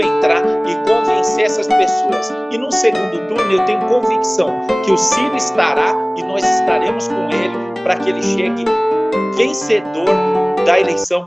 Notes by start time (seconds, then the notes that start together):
0.02 D3 A4
0.22 F#4
0.43 A3
0.64 D4
0.87 A4
1.08 F#4
1.27 A3
1.49 D4
1.68 A3 F#5
1.88 F#4
2.09 A3 D5
2.30 D4
2.72 F#4
2.92 A3 D#5
3.15 D4
3.36 C3 D5
3.58 F#4
3.81 A3
4.03 A4
4.47 F#4
4.69 A3 C5
4.90 A4
5.11 C3 D5
5.33 F#4
5.55 A3
5.76 A4
6.21 F#4
6.42 A3 F#4
6.67 A4
6.88 A#2
7.10 D4
7.31 G3 F4
7.54 A#3
7.76 G4
8.00 D4
8.22 G3
8.45 A#3
8.66 C3 A4
8.91 D#4
9.12 G3 C5
9.37 G4
9.61 D3
9.85 D4
10.07 F#3 A4
10.35 F#4
10.57 G2 G4
10.83 D4